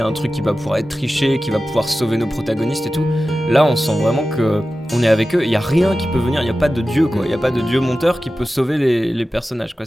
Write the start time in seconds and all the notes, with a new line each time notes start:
Already playing: G3 A#4
0.09 D3
0.43 G3
1.16 A#4
1.51 G4
1.88 D4
2.21 G4
2.57 A#4
2.93 D#3
3.27 A#3 A#4
3.64 C4
3.83 D#4
4.00 G4
4.36 D#4
4.71 C4
4.89 D#4
5.08 G4
5.44 A#4
5.79 F2 F3 G#3 C4 A#4
6.15 F3
6.51 C4
6.87 G#4
7.22 F4
7.58 F4
8.29 C4